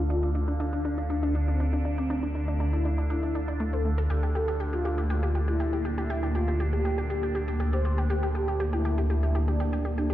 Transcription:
Already playing: detuned saw bass D2, synth drone D3 D4, ambient pad D4 A4 F5, downlifter
0.10 synth arpeggio sound D4, analog synth lead F4
0.23 synth arpeggio sound D4
0.35 synth arpeggio sound D4, analog synth lead F4
0.48 synth arpeggio sound D4
0.60 synth arpeggio sound D4
0.73 synth arpeggio sound D4, analog synth lead D4
0.85 synth arpeggio sound D4
0.98 synth arpeggio sound D4
1.10 analog synth lead D4, synth arpeggio sound D4
1.23 synth arpeggio sound D4
1.35 synth arpeggio sound D4
1.48 analog synth lead C4, synth arpeggio sound D4
1.60 synth arpeggio sound D4
1.73 synth arpeggio sound D4
1.85 synth arpeggio sound D4
1.98 analog synth lead C4, synth arpeggio sound D4
2.10 synth arpeggio sound D4
2.23 synth arpeggio sound D4
2.35 synth arpeggio sound D4, analog synth lead D4
2.48 synth arpeggio sound D4
2.60 synth arpeggio sound D4
2.73 synth arpeggio sound D4, analog synth lead E4
2.85 synth arpeggio sound D4
2.98 synth arpeggio sound D4
3.10 synth arpeggio sound D4, analog synth lead E4
3.23 synth arpeggio sound D4
3.35 synth arpeggio sound D4
3.48 synth arpeggio sound D4
3.60 synth arpeggio sound A3
3.73 synth arpeggio sound C4, analog synth lead A4
3.85 synth arpeggio sound A3
3.98 synth arpeggio sound A4
4.10 detuned saw bass D2, ambient pad A#3 G4, synth arpeggio sound G4, analog synth lead A4
4.23 synth arpeggio sound G4
4.35 synth arpeggio sound G4, analog synth lead A4
4.48 synth arpeggio sound G4
4.60 synth arpeggio sound G4
4.73 analog synth lead F4, synth arpeggio sound G4
4.85 synth arpeggio sound G4
4.98 synth arpeggio sound G4
5.10 analog synth lead F4, synth arpeggio sound G4
5.23 synth arpeggio sound G4
5.35 synth arpeggio sound G4
5.48 analog synth lead E4, synth arpeggio sound G4
5.60 synth arpeggio sound G4
5.73 synth arpeggio sound G4
5.85 synth arpeggio sound G4
5.98 analog synth lead E4, synth arpeggio sound G4
6.10 synth arpeggio sound G4
6.23 synth arpeggio sound G4
6.35 analog synth lead F4, synth arpeggio sound G4
6.48 synth arpeggio sound G4
6.60 synth arpeggio sound G4
6.73 analog synth lead G4, synth arpeggio sound G4
6.85 synth arpeggio sound G4
6.98 synth arpeggio sound G4
7.10 synth arpeggio sound G4, analog synth lead G4
7.23 synth arpeggio sound G4
7.35 synth arpeggio sound G4
7.48 synth arpeggio sound G4
7.60 synth arpeggio sound G4
7.73 synth arpeggio sound G4, analog synth lead C5
7.85 synth arpeggio sound G4
7.98 synth arpeggio sound G4
8.10 synth arpeggio sound G4, analog synth lead G4
8.23 synth arpeggio sound G4
8.35 synth arpeggio sound G4, analog synth lead G4
8.48 synth arpeggio sound G4
8.60 synth arpeggio sound G4
8.73 analog synth lead E4, synth arpeggio sound G4
8.85 synth arpeggio sound G4
8.98 synth arpeggio sound G4
9.10 analog synth lead E4, synth arpeggio sound G4
9.23 synth arpeggio sound G4
9.35 synth arpeggio sound G4
9.48 analog synth lead D4, synth arpeggio sound G4
9.60 synth arpeggio sound G4
9.73 synth arpeggio sound G4
9.85 synth arpeggio sound G4
9.98 analog synth lead D4, synth arpeggio sound G4
10.10 synth arpeggio sound G4

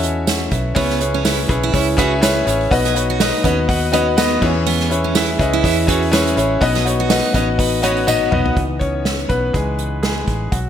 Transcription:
Already playing: fingered electric bass E2, grand piano C#4 E4 F#4 A4 C#5 E5
0.03 grand piano D#5 G#5, hi-hat pedal, open hi-hat
0.27 grand piano C#5 F#5, snare, hi-hat pedal, open hi-hat, tambourine
0.51 fingered electric bass B1, grand piano B4 E5, kick, hi-hat pedal, open hi-hat
0.75 grand piano C#3 C#4 E4 G#4 B4 C#5, steel-string acoustic guitar B3, kick, hi-hat pedal, open hi-hat
0.90 snare
1.00 grand piano C#4 E4 G#4 B4 C#5, hi-hat pedal, open hi-hat
1.14 steel-string acoustic guitar C#4
1.24 grand piano C#4 E4 G#4 B4 C#5, steel-string acoustic guitar E4, snare, hi-hat pedal, open hi-hat, tambourine
1.48 fingered electric bass B1, grand piano C#4 E4 G#4 B4 C#5, kick, hi-hat pedal, open hi-hat
1.63 steel-string acoustic guitar E4
1.72 fingered electric bass C#2, grand piano C#4 E4 G#4 B4 C#5, kick, hi-hat pedal, open hi-hat
1.97 grand piano C#4 E4 G#4 B4 E5, steel-string acoustic guitar F#4, kick, hi-hat pedal, open hi-hat
2.21 grand piano C#4 E4 G#4 B4 C#5, snare, hi-hat pedal, open hi-hat, tambourine
2.46 fingered electric bass A1, grand piano C#4 E4 G#4 B4 C#5, hi-hat pedal, open hi-hat
2.61 open hi-hat
2.71 fingered electric bass B1, grand piano B2 B3 D#4 F#4 B4 D#5, kick, hi-hat pedal, open hi-hat
2.85 steel-string acoustic guitar G#4, snare, hi-hat pedal
2.95 grand piano B3 D#4 F#4 B4 C#5, hi-hat pedal, open hi-hat
3.10 steel-string acoustic guitar F#4
3.19 grand piano B3 D#4 F#4 B4 D#5, steel-string acoustic guitar D#4, snare, hi-hat pedal, open hi-hat, tambourine
3.44 fingered electric bass D#2, grand piano B3 D#4 F#4 B4 D#5, steel-string acoustic guitar C#4, kick, hi-hat pedal, open hi-hat
3.68 grand piano B3 D#4 F#4 B4 F#5, kick, hi-hat pedal, open hi-hat
3.92 grand piano B3 D#4 F#4 B4 D#5, steel-string acoustic guitar C#4, hi-hat pedal, open hi-hat
4.17 grand piano B3 D#4 F#4 B4 D#5, steel-string acoustic guitar B3, snare, hi-hat pedal, open hi-hat, tambourine
4.41 fingered electric bass E2, grand piano E3 C#4 E4 G#4 B4 C#5, kick, crash
4.66 steel-string acoustic guitar B3, hi-hat pedal, open hi-hat
4.80 snare
4.90 grand piano C#4 E4 G#4 B4 C#5, hi-hat pedal, open hi-hat
5.04 steel-string acoustic guitar C#4
5.15 grand piano C#4 E4 G#4 B4 E5, steel-string acoustic guitar E4, snare, hi-hat pedal, open hi-hat, tambourine
5.39 fingered electric bass C#2, grand piano C#4 E4 G#4 B4 D#5, kick, hi-hat pedal, open hi-hat
5.53 steel-string acoustic guitar E4
5.63 fingered electric bass E2, grand piano C#4 E4 G#4 B4 E5, kick, hi-hat pedal, open hi-hat
5.87 grand piano C#4 E4 G#4 B4 C#5, steel-string acoustic guitar F#4, kick, hi-hat pedal, open hi-hat
6.02 open hi-hat
6.12 grand piano C#4 E4 G#4 B4 C#5, snare, hi-hat pedal, open hi-hat, tambourine
6.27 hi-hat pedal
6.36 fingered electric bass A1, grand piano C#4 E4 G#4 B4 C#5, hi-hat pedal, open hi-hat
6.61 fingered electric bass B1, grand piano B2 B3 D#4 F#4 B4 D#5, kick, hi-hat pedal, open hi-hat
6.75 steel-string acoustic guitar G#4, snare
6.85 grand piano B3 D#4 F#4 B4 C#5, hi-hat pedal, open hi-hat
7.00 steel-string acoustic guitar F#4
7.09 grand piano B3 D#4 F#4 B4 D#5, steel-string acoustic guitar D#4, snare, hi-hat pedal, open hi-hat, tambourine
7.34 fingered electric bass A1, grand piano B3 D#4 F#4 B4 D#5, steel-string acoustic guitar C#4, kick, hi-hat pedal, open hi-hat
7.58 grand piano B3 D#4 F#4 B4 F#5, kick, hi-hat pedal, open hi-hat
7.82 grand piano B3 D#4 F#4 B4 C#5, steel-string acoustic guitar C#4, hi-hat pedal, open hi-hat
7.97 open hi-hat
8.07 grand piano B3 D#4 F#4 B4 D#5, steel-string acoustic guitar B3, high tom, tambourine
8.31 fingered electric bass B1, grand piano B3 D#4 F#4 B4 D#5, mid tom
8.46 floor tom
8.56 fingered electric bass C#2, grand piano E3 B3 D#4, kick, closed hi-hat
8.79 grand piano C#4 C#5, kick, closed hi-hat
9.05 snare, closed hi-hat
9.19 closed hi-hat
9.29 fingered electric bass B1, grand piano B3 B4, kick, closed hi-hat
9.53 fingered electric bass C#2, grand piano E3 G#3 B3 D#4 G#4, kick, closed hi-hat
9.79 closed hi-hat
10.03 grand piano G#3 G#4, snare, closed hi-hat
10.27 fingered electric bass A1, kick, closed hi-hat
10.52 fingered electric bass B1, grand piano F#3 F#4, kick, closed hi-hat

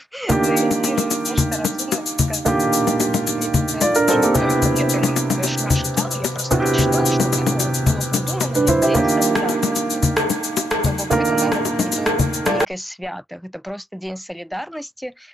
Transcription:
0.29 grand piano D#3 A#3 D4 F4 G4, low conga, shaker
0.44 shaker
0.57 shaker
0.71 low bongo, shaker
0.84 high bongo, shaker
0.98 low bongo, shaker
1.11 high bongo, shaker
1.25 shaker
1.37 low conga, shaker
1.52 shaker
1.65 low bongo, shaker
1.79 shaker
1.92 high bongo, shaker
2.06 shaker
2.19 low conga, shaker
2.34 shaker
2.45 grand piano D#3 A#3 D4 F4 G4, low conga, shaker
2.60 shaker
2.73 shaker
2.87 low bongo, shaker
3.00 high bongo, shaker
3.14 low bongo, shaker
3.27 high bongo, shaker
3.42 shaker
3.54 low conga, shaker
3.68 shaker
3.81 grand piano F4 D5, low bongo, shaker
3.95 grand piano D4 A#4, shaker
4.08 grand piano C4 A4, high bongo, shaker
4.22 grand piano A#3 G4, shaker
4.34 grand piano C3 B3 D4 E4 G4, low conga, shaker
4.50 shaker
4.62 low conga, shaker
4.76 shaker
4.89 shaker
5.03 low bongo, shaker
5.16 high bongo, shaker
5.30 low bongo, shaker
5.43 high bongo, shaker
5.58 shaker
5.70 low conga, shaker
5.85 shaker
5.97 low bongo, shaker
6.11 shaker
6.24 high bongo, shaker
6.39 shaker
6.51 grand piano C3 B3 D4 E4 F#4, low conga, shaker
6.60 grand piano G4
6.66 shaker
6.78 low conga, shaker
6.93 shaker
7.06 shaker
7.20 low bongo, shaker
7.33 high bongo, shaker
7.46 low bongo, shaker
7.60 high bongo, shaker
7.74 shaker
7.86 low conga, shaker
8.01 shaker
8.14 low bongo, shaker
8.27 shaker
8.41 high bongo, shaker
8.55 grand piano D4 B4, shaker
8.67 grand piano E4 C5, low conga, shaker
8.82 grand piano G4 E5, shaker
8.94 grand piano D#3 A#3 D4 F4 G4, low conga, shaker
9.09 shaker
9.22 shaker
9.35 cross-stick, low bongo, shaker
9.49 high bongo, shaker
9.63 low bongo, shaker
9.76 high bongo, shaker
9.90 shaker
10.03 low conga, shaker
10.17 cross-stick, shaker
10.30 low bongo, shaker
10.44 shaker
10.57 high bongo, shaker
10.71 cross-stick, shaker
10.84 low conga, shaker
10.99 shaker
11.10 grand piano D#3 A#3 D4 F4 A#4, low conga, shaker
11.25 shaker
11.38 shaker
11.52 cross-stick, low bongo, shaker
11.65 high bongo, shaker
11.79 low bongo, shaker
11.92 high bongo, shaker
12.06 cross-stick, shaker
12.19 low conga, shaker
12.33 shaker
12.46 grand piano F4 D5, cross-stick, low bongo, shaker
12.60 grand piano A#4 G5, cross-stick, shaker

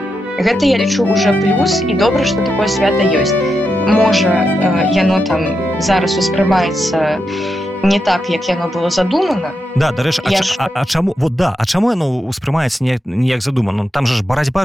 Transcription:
Already playing: grand piano G2 G3 D4, cello B3, viola G4, violin B4
0.00 grand piano G4
0.12 viola A4
0.25 viola B4
0.40 viola A4
0.51 grand piano G2, violin B4
0.65 grand piano D4
0.78 grand piano G3, violin D5
0.91 grand piano D4
1.04 grand piano G2, cello G4, violin E5
1.17 grand piano G3, violin F#5
1.30 grand piano D3, violin G5
1.44 grand piano D4, violin F#5
1.57 grand piano E2, cello F#4, violin F#5
1.70 grand piano E4, violin E5
1.83 grand piano B3
1.96 grand piano E4, violin D5
2.09 grand piano C2, cello E4, violin C5
2.22 grand piano E4, violin D5
2.35 grand piano C4, violin C5
2.49 grand piano E4, violin A4
2.61 grand piano C2, cello G4, violin B4
2.75 grand piano C4, violin A4
2.88 grand piano C3, violin C5
3.02 grand piano E4, violin E5
3.14 grand piano D2, cello F#4, violin D5
3.28 grand piano F#4, violin D5
3.40 grand piano C4, violin C5
3.53 grand piano F#4, violin D5
3.65 grand piano G2, cello E4, violin B4
3.79 grand piano D4
3.92 grand piano B3, violin D5
4.07 grand piano D4
4.18 grand piano G2, violin E5
4.33 grand piano B3, violin F#5
4.46 grand piano D3, violin G5
4.60 grand piano D4, violin F#5
4.73 grand piano F#2, cello D4, violin F#5
4.87 grand piano D4, violin E5
5.02 grand piano A3
5.16 grand piano D4, violin D5
5.29 grand piano E2, cello E4, violin C5
5.44 grand piano C4, violin D5
5.57 grand piano G3, violin C5
5.72 grand piano C4, violin A4
5.87 grand piano E2, cello G4, violin B4
6.02 grand piano G3, violin A4
6.17 grand piano E3, violin B4
6.32 grand piano C4, violin D5
6.47 grand piano D2, cello A4, violin C5
6.64 grand piano D4, violin C5
6.79 grand piano F#3, violin B4
6.95 grand piano D4, violin C5
7.10 grand piano G2, cello B3, violin B4
7.18 grand piano G3
7.26 grand piano D4
7.33 grand piano G4
7.40 grand piano D5

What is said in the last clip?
Гэта я лічу уже плюс і добра что такое свята ёсць. Можа яно там зараз успрымаецца не так як яно было задумано да дарэч а, ж... а, а чаму вот да а чаму яно успрымаецца неяк задумано там же ж барацьба